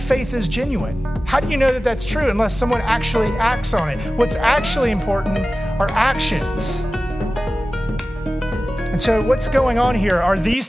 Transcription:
Already playing: sub bass D#1, ambient pad A#2 D#3 C#4 F#4
0.00 cabasa
0.10 kick, low conga, cabasa
0.27 cabasa
0.37 tabla tin, cabasa
0.53 cabasa
0.63 sub bass D#1, kick, cabasa
0.79 low conga, cabasa
0.89 tabla tin, tabla ge, cabasa
1.05 tabla na, cabasa
1.16 kick, cabasa
1.32 cabasa
1.41 tabla na, tabla ge, low conga, cabasa
1.58 cabasa
1.68 finger snap, kick, cabasa
1.85 cabasa
1.95 sub bass F#1, cabasa
2.10 tabla tin, low conga, cabasa
2.21 kick, cabasa
2.36 tabla tin, cabasa
2.47 tabla tin, cabasa
2.63 tabla na, tabla tin, cabasa
2.73 sub bass D#1, ambient pad D#4 A#5, electric slide guitar A#4, kick, cabasa
2.89 nylon-string guitar D#4, cabasa
3.00 tabla tin, cabasa
3.15 electric slide guitar B4, nylon-string guitar D#5, tabla na, cabasa
3.26 nylon-string guitar A#4, kick, low conga, cabasa
3.42 cabasa
3.52 electric slide guitar C#5, tabla ge, cabasa
3.68 cabasa
3.78 electric slide guitar C#5, finger snap, kick, cabasa
3.94 tabla na, tabla tin, low conga, cabasa
4.05 nylon-string guitar D#4, cabasa
4.21 nylon-string guitar D#4, electric slide guitar D#5, cabasa
4.31 nylon-string guitar A#4, kick, cabasa
4.47 nylon-string guitar C#5, cabasa
4.58 nylon-string guitar F3, electric slide guitar F#5, tabla tin, low conga, cabasa
4.74 cabasa
4.84 sub bass D#1, kick, cabasa
5.00 nylon-string guitar D#4, cabasa
5.10 tabla tin, tabla ge, cabasa
5.26 nylon-string guitar D#5, tabla na, low conga, cabasa
5.36 nylon-string guitar A#4, electric slide guitar D#5, kick, cabasa
5.44 electric slide guitar F5
5.52 electric slide guitar D#5, cabasa
5.63 tabla na, tabla ge, cabasa
5.79 cabasa
5.88 electric slide guitar C#5, finger snap, kick, low conga, cabasa
5.96 electric slide guitar D#5
6.04 electric slide guitar C#5, cabasa
6.15 nylon-string guitar D#4, electric slide guitar A#4, cabasa
6.31 nylon-string guitar D#4, tabla tin, cabasa
6.41 electric slide guitar F#4, nylon-string guitar A#4, kick, cabasa
6.57 nylon-string guitar C#5, tabla tin, low conga, cabasa
6.67 nylon-string guitar F4, tabla tin, cabasa
6.83 tabla na, tabla tin, cabasa
6.94 sub bass D#1, electric slide guitar F#4, kick, cabasa
7.09 nylon-string guitar D#4, cabasa
7.20 tabla tin, low conga, cabasa
7.36 electric slide guitar G#4, nylon-string guitar D#5, tabla na, cabasa
7.47 nylon-string guitar A#4, kick, cabasa
7.63 cabasa
7.73 electric slide guitar A#4, tabla ge, cabasa
7.89 low conga, cabasa
7.99 electric slide guitar A#4, finger snap, kick, cabasa
8.15 tabla na, tabla tin, cabasa
8.26 nylon-string guitar D#4, cabasa
8.41 nylon-string guitar D#4, electric slide guitar B4, cabasa
8.52 nylon-string guitar A#4, kick, low conga, cabasa
8.68 nylon-string guitar C#5, cabasa
8.78 nylon-string guitar F4, electric slide guitar C#5, tabla tin, cabasa
8.94 cabasa
9.05 sub bass D#1, electric slide guitar D#5, kick, cabasa
9.20 nylon-string guitar D#4, low conga, cabasa
9.31 tabla tin, tabla ge, cabasa
9.47 nylon-string guitar D#5, tabla na, cabasa
9.57 nylon-string guitar A#4, kick, cabasa
9.73 cabasa
9.84 tabla na, low conga, tabla ge, cabasa
10.00 cabasa
10.10 finger snap, kick, cabasa
10.26 cabasa
10.36 nylon-string guitar D#4, cabasa

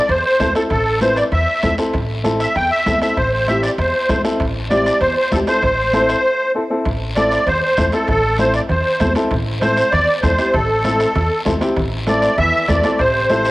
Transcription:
Already playing: accordion D5
0.09 upright bass E2, accordion C5, bombo rim, high conga, high timbale, long guiro
0.25 accordion C5
0.40 upright bass E2, upright piano C4 E4 A4, bombo low, bombo rim, high conga, high timbale, low timbale, short guiro
0.55 upright piano C4 E4 A4, accordion A4, bombo rim, high timbale, short guiro
0.70 upright bass A1, accordion A4, bombo low, bombo rim, high conga, high timbale, long guiro
1.01 upright piano C4 E4 B4, accordion C5, bombo rim, high conga, high timbale, short guiro
1.16 accordion D5, bombo rim, high timbale, short guiro
1.32 upright bass E2, accordion E5, bombo rim, high conga, high timbale, long guiro
1.62 upright bass E2, upright piano C4 E4 A4, bombo low, bombo rim, high conga, high timbale, short guiro
1.78 upright piano C4 E4 A4, bombo rim, high timbale, short guiro
1.93 upright bass A1, bombo low, bombo rim, high conga, high timbale, long guiro
2.23 upright piano C4 E4 A4, bombo rim, high conga, high timbale, short guiro
2.40 accordion E5, bombo rim, high timbale, short guiro
2.56 upright bass E2, accordion G5, bombo rim, high conga, high timbale, long guiro
2.71 accordion E5
2.86 upright bass E2, upright piano C4 E4 A4, bombo low, bombo rim, high conga, high timbale, short guiro
3.01 upright piano C4 E4 A4, accordion E5, bombo rim, high timbale, short guiro
3.17 upright bass A1, accordion C5, bombo low, bombo rim, high timbale, long guiro
3.33 accordion C5
3.48 upright piano C4 E4 G4, accordion E5, bombo rim, high conga, high timbale, short guiro
3.63 accordion D5, bombo rim, high timbale, short guiro
3.78 upright bass E2, accordion C5, bombo rim, high conga, high timbale, long guiro
4.09 upright bass E2, upright piano C4 E4 A4, bombo low, bombo rim, high conga, high timbale, low timbale, short guiro
4.24 upright piano C4 E4 A4, bombo rim, high timbale, short guiro
4.40 upright bass A1, bombo low, bombo rim, high timbale, long guiro
4.70 upright piano C4 E4 G4, accordion D5, bombo rim, high conga, high timbale, short guiro
4.86 bombo rim, high timbale, short guiro
5.01 upright bass E2, accordion C5, bombo rim, high conga, high timbale, long guiro
5.17 accordion C5
5.32 upright bass E2, upright piano C4 E4 G4, accordion A4, bombo low, bombo rim, high conga, high timbale, low timbale, short guiro
5.47 upright piano C4 E4 A4, accordion C5, bombo rim, high timbale, short guiro
5.63 upright bass A1, bombo low, bombo rim, high conga, high timbale, long guiro
5.93 upright piano C4 E4 A4, bombo rim, high conga, high timbale, short guiro
6.09 bombo rim, high timbale, short guiro
6.55 upright piano C4 E4 A4
6.70 upright piano C4 E4 A4
6.85 upright bass A1, bombo low, bombo rim, high conga, high timbale, long guiro
7.16 upright piano C4 E4 A4, accordion D5, bombo rim, high conga, high timbale, short guiro
7.32 bombo rim, high timbale, short guiro
7.47 upright bass E2, accordion C5, bombo rim, high conga, low conga, high timbale, long guiro
7.62 accordion C5
7.77 upright bass E2, upright piano C4 E4 A4, bombo low, bombo rim, high conga, high timbale, short guiro
7.92 upright piano C4 E4 A4, accordion A4, bombo rim, high timbale, short guiro
8.08 upright bass A1, accordion A4, bombo low, bombo rim, high conga, low conga, high timbale, long guiro
8.38 upright piano C4 E4 A4, accordion C5, bombo rim, high conga, high timbale, short guiro
8.54 accordion D5, bombo rim, high timbale, short guiro
8.69 upright bass E2, accordion C5, bombo rim, high conga, low conga, high timbale, long guiro
9.00 upright bass E2, upright piano C4 E4 A4, bombo low, bombo rim, high conga, high timbale, low timbale, short guiro
9.15 upright piano C4 E4 A4, bombo rim, high timbale, short guiro
9.31 upright bass A1, bombo low, bombo rim, high conga, low conga, high timbale, long guiro
9.61 upright piano C4 E4 A4, accordion C5, bombo rim, high conga, high timbale, short guiro
9.77 bombo rim, high timbale, short guiro
9.92 upright bass E2, accordion D5, bombo rim, high conga, low conga, high timbale, long guiro
10.22 upright bass E2, upright piano C4 E4 A4, accordion C5, bombo low, bombo rim, high conga, high timbale, short guiro
10.38 upright piano C4 E4 G4, bombo rim, high timbale, short guiro
10.53 upright bass A1, accordion A4, bombo low, bombo rim, high conga, low conga, high timbale, long guiro
10.84 upright piano C4 E4 A4, bombo rim, high conga, high timbale, short guiro
11.00 bombo rim, high timbale, short guiro
11.15 upright bass E2, bombo rim, high conga, low conga, high timbale, long guiro
11.45 upright bass E2, upright piano C4 E4 A4, bombo low, bombo rim, high conga, low conga, high timbale, low timbale, short guiro
11.61 upright piano C4 E4 G4, bombo rim, high timbale, short guiro
11.76 upright bass A1, bombo low, bombo rim, high conga, low conga, high timbale, long guiro
12.07 trombone A3, upright piano C4 E4 A4, accordion D5, bombo rim, high conga, high timbale, short guiro
12.22 bombo rim, high timbale, short guiro
12.38 upright bass E2, trombone E3, accordion E5, bombo rim, high conga, low conga, high timbale, long guiro
12.68 upright bass E2, trombone A3, upright piano C4 E4 A4, accordion D5, bombo low, bombo rim, high conga, low conga, high timbale, low timbale, short guiro
12.83 upright piano C4 E4 A4, bombo rim, high timbale, short guiro
12.99 upright bass A1, trombone C3, accordion C5, bombo low, bombo rim, high conga, high timbale, long guiro
13.29 upright piano C4 E4 A4, bombo rim, high conga, high timbale, short guiro
13.45 bombo rim, high timbale, short guiro

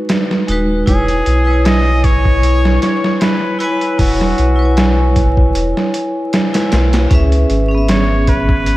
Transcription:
Already playing: vibraphone G#3 D#4 F#4 B4
0.09 snare, closed hi-hat
0.31 snare
0.47 sub bass D#1, vibraphone G#3 D#4 F#4, closed hi-hat
0.52 vibraphone B4
0.86 sub bass E1, vibraphone E4 B4 C#5, muted trumpet G#4, kick, closed hi-hat
0.91 vibraphone G#5
1.08 closed hi-hat
1.26 sub bass B1, closed hi-hat
1.44 vibraphone E4 B4
1.50 vibraphone C#5 G#5
1.65 muted trumpet D#5, snare, closed hi-hat
2.04 muted trumpet C#5, kick, closed hi-hat
2.25 kick
2.43 closed hi-hat
2.65 snare
2.82 muted trumpet C#5, snare, closed hi-hat
3.04 snare
3.21 muted trumpet B4, snare, closed hi-hat
3.59 vibraphone E4 B4 C#5, muted trumpet B4, closed hi-hat
3.64 vibraphone G#5
3.81 closed hi-hat
3.98 sub bass E1, vibraphone E4 B4 C#5, muted trumpet F#4, kick, open hi-hat
4.03 vibraphone G#5
4.21 snare
4.38 sub bass B1, closed hi-hat
4.56 vibraphone E4 B4
4.62 vibraphone C#5 G#5
4.77 snare, closed hi-hat
5.16 kick, closed hi-hat
5.37 kick
5.55 sub bass E1, closed hi-hat
5.77 snare
5.94 closed hi-hat
6.33 snare, closed hi-hat
6.53 vibraphone E4 B4 C#5, snare, closed hi-hat
6.58 vibraphone G#5
6.72 sub bass B1, snare, closed hi-hat
6.93 snare, closed hi-hat
7.10 sub bass C#2, vibraphone C#4 G#4 B4, kick, closed hi-hat
7.15 vibraphone E5
7.32 closed hi-hat
7.50 sub bass G#1, closed hi-hat
7.68 vibraphone C#4 G#4
7.75 vibraphone B3 E5
7.89 muted trumpet C#5, snare, closed hi-hat
8.27 muted trumpet B4, kick, closed hi-hat
8.49 kick
8.66 closed hi-hat

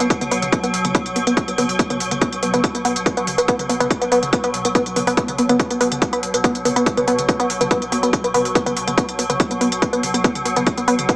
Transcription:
Already playing: synth drone B2 F#3
0.00 sub bass B1, synth arpeggio sound B3, closed hi-hat
0.10 kick, closed hi-hat
0.21 synth arpeggio sound B3, closed hi-hat, mid tom
0.31 sub bass B1, synth arpeggio sound B3, open hi-hat
0.42 sub bass B1, closed hi-hat, mid tom
0.52 synth arpeggio sound B3, kick, closed hi-hat
0.63 synth arpeggio sound B3, closed hi-hat
0.74 sub bass B1, open hi-hat
0.85 sub bass B1, synth arpeggio sound B3, closed hi-hat, mid tom
0.95 synth arpeggio sound B3, kick, closed hi-hat
1.06 closed hi-hat
1.16 sub bass B1, synth arpeggio sound B3, open hi-hat
1.27 sub bass B1, synth arpeggio sound B3, closed hi-hat
1.37 kick, closed hi-hat
1.48 synth arpeggio sound B3, closed hi-hat
1.58 sub bass B1, synth arpeggio sound B3, open hi-hat, mid tom
1.69 sub bass B1, open hi-hat
1.79 synth arpeggio sound B3, kick, closed hi-hat
1.90 synth arpeggio sound B3, closed hi-hat, mid tom
2.00 sub bass B1, open hi-hat
2.11 sub bass B1, synth arpeggio sound B3, closed hi-hat, mid tom
2.21 synth arpeggio sound B3, kick, closed hi-hat
2.33 closed hi-hat
2.43 sub bass B1, synth arpeggio sound B3, open hi-hat
2.54 sub bass B1, synth arpeggio sound B3, closed hi-hat, mid tom
2.64 kick, closed hi-hat
2.75 synth arpeggio sound B3, closed hi-hat
2.85 sub bass B1, synth arpeggio sound B3, open hi-hat
2.96 sub bass B1, closed hi-hat
3.06 synth arpeggio sound B3, kick, closed hi-hat
3.17 synth arpeggio sound B3, closed hi-hat
3.27 sub bass B1, open hi-hat, mid tom
3.38 sub bass B1, synth arpeggio sound B3, closed hi-hat
3.48 synth arpeggio sound B3, kick, closed hi-hat
3.59 closed hi-hat, mid tom
3.69 sub bass B1, synth arpeggio sound B3, open hi-hat
3.80 sub bass B1, synth arpeggio sound B3, closed hi-hat, mid tom
3.90 kick, closed hi-hat
4.01 synth arpeggio sound B3, closed hi-hat
4.12 sub bass B1, synth arpeggio sound B3, open hi-hat
4.23 sub bass B1, closed hi-hat, mid tom
4.33 synth arpeggio sound B3, kick, closed hi-hat
4.44 synth arpeggio sound B3, closed hi-hat
4.54 sub bass B1, open hi-hat
4.65 sub bass B1, synth arpeggio sound B3, closed hi-hat
4.75 synth arpeggio sound B3, kick, closed hi-hat
4.86 closed hi-hat
4.96 sub bass B1, synth arpeggio sound B3, open hi-hat, mid tom
5.07 sub bass B1, synth arpeggio sound B3, open hi-hat
5.17 synth drone B2 F#3, synth arpeggio sound B3, kick, closed hi-hat
5.28 closed hi-hat, mid tom
5.38 sub bass B1, synth arpeggio sound B3, open hi-hat
5.49 sub bass B1, synth arpeggio sound B3, closed hi-hat, mid tom
5.60 kick, closed hi-hat
5.71 synth arpeggio sound B3, closed hi-hat
5.81 sub bass B1, synth arpeggio sound B3, open hi-hat
5.92 sub bass B1, closed hi-hat, mid tom
6.02 synth arpeggio sound B3, kick, closed hi-hat
6.13 synth arpeggio sound B3, closed hi-hat
6.23 sub bass B1, open hi-hat
6.34 sub bass B1, synth arpeggio sound B3, closed hi-hat
6.44 synth arpeggio sound B3, kick, closed hi-hat
6.55 closed hi-hat
6.65 sub bass B1, synth arpeggio sound B3, open hi-hat, mid tom
6.76 sub bass B1, synth arpeggio sound B3, closed hi-hat
6.86 kick, closed hi-hat
6.97 synth arpeggio sound B3, closed hi-hat, mid tom
7.08 sub bass B1, synth arpeggio sound B3, open hi-hat
7.19 sub bass B1, closed hi-hat, mid tom
7.29 synth arpeggio sound B3, kick, closed hi-hat
7.40 synth arpeggio sound B3, closed hi-hat
7.50 sub bass B1, open hi-hat
7.61 sub bass B1, synth arpeggio sound B3, closed hi-hat, mid tom
7.71 synth arpeggio sound B3, kick, closed hi-hat
7.82 closed hi-hat
7.92 sub bass B1, synth arpeggio sound B3, open hi-hat
8.03 sub bass B1, synth arpeggio sound B3, closed hi-hat
8.13 kick, closed hi-hat
8.24 synth arpeggio sound B3, closed hi-hat
8.34 sub bass B1, synth arpeggio sound B3, open hi-hat, mid tom
8.45 sub bass B1, open hi-hat
8.55 synth arpeggio sound B3, kick, closed hi-hat
8.66 synth arpeggio sound B3, closed hi-hat, mid tom
8.77 sub bass B1, open hi-hat
8.87 sub bass B1, synth arpeggio sound B3, closed hi-hat, mid tom
8.97 synth arpeggio sound B3, kick, closed hi-hat
9.09 closed hi-hat
9.19 sub bass B1, synth arpeggio sound B3, open hi-hat
9.30 sub bass B1, synth arpeggio sound B3, closed hi-hat, mid tom
9.40 kick, closed hi-hat
9.51 synth arpeggio sound B3, closed hi-hat
9.61 sub bass B1, synth arpeggio sound B3, open hi-hat
9.72 sub bass B1, closed hi-hat
9.82 synth arpeggio sound B3, kick, closed hi-hat
9.93 synth arpeggio sound B3, closed hi-hat
10.03 sub bass B1, open hi-hat, mid tom
10.14 sub bass B1, synth arpeggio sound B3, closed hi-hat
10.24 synth arpeggio sound B3, kick, closed hi-hat
10.35 closed hi-hat, mid tom
10.45 sub bass B1, synth arpeggio sound B3, open hi-hat
10.56 sub bass B1, synth arpeggio sound B3, closed hi-hat, mid tom
10.67 kick, closed hi-hat
10.78 synth arpeggio sound B3, closed hi-hat
10.88 sub bass B1, synth arpeggio sound B3, open hi-hat
10.99 sub bass B1, closed hi-hat, mid tom
11.09 synth arpeggio sound B3, kick, closed hi-hat

